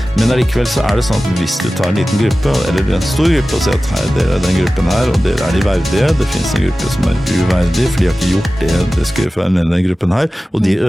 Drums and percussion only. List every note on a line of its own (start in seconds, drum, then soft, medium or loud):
0.18 open hi-hat loud
0.30 closed hi-hat soft
0.30 mid tom medium
0.42 kick loud
0.42 closed hi-hat soft
0.54 closed hi-hat soft
0.65 open hi-hat loud
0.77 closed hi-hat soft
0.89 finger snap loud
0.89 kick loud
0.89 closed hi-hat soft
1.01 closed hi-hat soft
1.13 open hi-hat loud
1.13 mid tom medium
1.25 closed hi-hat soft
1.36 closed hi-hat medium
1.48 closed hi-hat soft
1.60 finger snap medium
1.60 open hi-hat loud
1.72 closed hi-hat soft
1.84 finger snap loud
1.84 closed hi-hat medium
1.96 closed hi-hat soft
1.96 mid tom medium
2.07 open hi-hat loud
2.19 closed hi-hat soft
2.19 mid tom medium
2.31 kick loud
2.31 closed hi-hat soft
2.31 ride medium
2.31 maracas medium
2.43 maracas soft
2.54 open hi-hat loud
2.54 maracas medium
2.66 closed hi-hat soft
2.66 maracas soft
2.77 finger snap loud
2.77 kick loud
2.77 closed hi-hat soft
2.77 ride medium
2.77 maracas medium
2.90 closed hi-hat soft
3.01 open hi-hat loud
3.01 mid tom medium
3.01 maracas medium
3.14 closed hi-hat soft
3.14 maracas soft
3.25 kick loud
3.25 closed hi-hat soft
3.25 ride medium
3.25 maracas soft
3.37 mid tom medium
3.49 open hi-hat loud
3.49 maracas medium
3.61 maracas soft
3.72 finger snap loud
3.72 kick loud
3.72 closed hi-hat soft
3.72 ride medium
3.72 maracas soft
3.84 maracas soft
3.96 open hi-hat loud
3.96 maracas loud
4.07 closed hi-hat soft
4.07 mid tom medium
4.07 maracas soft
4.20 kick loud
4.20 closed hi-hat soft
4.20 ride medium
4.20 maracas medium
4.32 maracas soft
4.43 open hi-hat loud
4.43 maracas medium
4.55 closed hi-hat soft
4.55 maracas soft
4.67 finger snap loud
4.67 kick loud
4.67 closed hi-hat soft
4.67 ride medium
4.67 maracas soft
4.79 closed hi-hat soft
4.91 open hi-hat loud
4.91 mid tom medium
4.91 maracas loud
5.03 closed hi-hat soft
5.03 maracas soft
5.14 kick loud
5.14 closed hi-hat soft
5.14 ride medium
5.14 maracas medium
5.38 finger snap medium
5.38 open hi-hat loud
5.38 maracas medium
5.50 closed hi-hat soft
5.50 maracas soft
5.61 finger snap loud
5.61 kick loud
5.61 closed hi-hat soft
5.61 ride medium
5.61 maracas medium
5.73 maracas soft
5.85 open hi-hat loud
5.85 maracas medium
5.97 closed hi-hat soft
5.97 mid tom medium
5.97 maracas soft
6.08 kick loud
6.08 closed hi-hat soft
6.08 ride medium
6.08 maracas medium
6.21 maracas soft
6.32 open hi-hat loud
6.32 maracas loud
6.44 maracas soft
6.56 finger snap loud
6.56 kick loud
6.56 closed hi-hat soft
6.56 ride medium
6.56 maracas medium
6.68 closed hi-hat soft
6.79 open hi-hat loud
6.79 mid tom medium
6.79 maracas medium
6.92 closed hi-hat soft
6.92 maracas soft
7.03 kick loud
7.03 closed hi-hat soft
7.03 ride medium
7.03 maracas medium
7.15 mid tom medium
7.27 open hi-hat loud
7.27 maracas medium
7.39 closed hi-hat soft
7.39 maracas soft
7.50 finger snap loud
7.50 kick loud
7.50 closed hi-hat soft
7.50 ride medium
7.50 maracas medium
7.63 maracas soft
7.74 open hi-hat loud
7.74 maracas loud
7.86 closed hi-hat soft
7.86 mid tom medium
7.86 maracas soft
7.98 kick loud
7.98 closed hi-hat soft
7.98 ride medium
7.98 maracas medium
8.09 maracas soft
8.21 open hi-hat loud
8.21 maracas loud
8.33 closed hi-hat soft
8.33 maracas soft
8.45 finger snap loud
8.45 kick loud
8.45 closed hi-hat soft
8.45 ride medium
8.45 maracas medium
8.57 closed hi-hat soft
8.69 open hi-hat loud
8.69 mid tom loud
8.69 maracas medium
8.80 closed hi-hat soft
8.80 maracas soft
8.92 kick loud
8.92 closed hi-hat soft
8.92 ride medium
8.92 maracas medium
9.04 closed hi-hat soft
9.04 maracas soft
9.16 finger snap medium
9.16 open hi-hat loud
9.16 maracas medium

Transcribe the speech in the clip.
Men allikevel så er det sånn at hvis du tar en liten gruppe, eller en stor gruppe, og sier at hei, dere er den gruppen her, og dere er de verdige, det finnes en gruppe som er uverdig, for de har ikke gjort det det skal gjøre for den gruppen her, og de Mm.